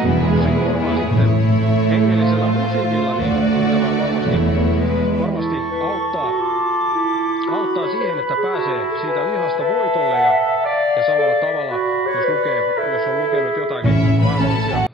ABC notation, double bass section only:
X:1
M:6/8
L:1/8
Q:3/8=113
K:A
V:1 name="Double bass section" clef=bass
E,,,2 z4 | A,,,2 z4 | z6 | D,,2 z4 |
E,,,2 z4 | z6 | z6 | z6 |
z6 | z6 | z6 | z6 |
z6 | A,,, A,,, A,,, A,,, z A,,, |]